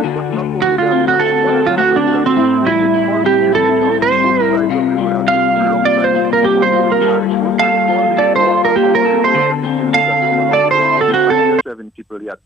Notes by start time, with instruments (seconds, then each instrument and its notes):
Already playing: clean electric guitar A4
0.04 clean electric guitar D3 F#4
0.32 clean electric guitar A3
0.62 clean electric guitar F#4, electric slide guitar F#4
0.78 electric slide guitar F4
0.91 clean electric guitar C4
1.08 electric slide guitar F#4
1.20 clean electric guitar F#4, electric slide guitar A4
1.48 clean electric guitar C4
1.66 electric slide guitar F4
1.77 clean electric guitar A3, electric slide guitar F#4
1.96 electric slide guitar D4
2.07 clean electric guitar F#4
2.26 electric slide guitar C4
2.36 clean electric guitar A2 E4
2.65 clean electric guitar G3, electric slide guitar E4
2.94 clean electric guitar E4
3.24 clean electric guitar C4, electric slide guitar G4
3.52 clean electric guitar E4, electric slide guitar A4
3.81 clean electric guitar C4
4.02 electric slide guitar C5
4.11 clean electric guitar G3
4.40 clean electric guitar E4, electric slide guitar A#4
4.70 clean electric guitar C3 F4
4.98 clean electric guitar G3
5.27 clean electric guitar F4, electric slide guitar F5
5.56 clean electric guitar A#3
5.85 clean electric guitar F4, electric slide guitar D5
6.04 electric slide guitar C5
6.15 clean electric guitar A#3
6.33 electric slide guitar A#4
6.43 clean electric guitar G3, electric slide guitar G4
6.62 electric slide guitar C5
6.73 clean electric guitar F4
6.92 electric slide guitar A#4
7.01 clean electric guitar G3 A4
7.31 clean electric guitar A#3
7.59 clean electric guitar A4, electric slide guitar F5
7.88 clean electric guitar F4
8.17 clean electric guitar A4, electric slide guitar D5
8.36 electric slide guitar C5
8.46 clean electric guitar F4
8.65 electric slide guitar A#4
8.76 clean electric guitar A#3, electric slide guitar G4
8.95 electric slide guitar A#4
9.05 clean electric guitar A4
9.24 electric slide guitar C5
9.34 clean electric guitar D3 A4
9.64 clean electric guitar C4
9.93 clean electric guitar A4, electric slide guitar F5
10.22 clean electric guitar F#4
10.51 clean electric guitar A4, electric slide guitar D5
10.71 electric slide guitar C5
10.80 clean electric guitar E4
10.97 clean electric guitar F#4
11.01 electric slide guitar A4
11.08 clean electric guitar C4
11.14 electric slide guitar F#4
11.30 electric slide guitar A4
11.38 clean electric guitar A4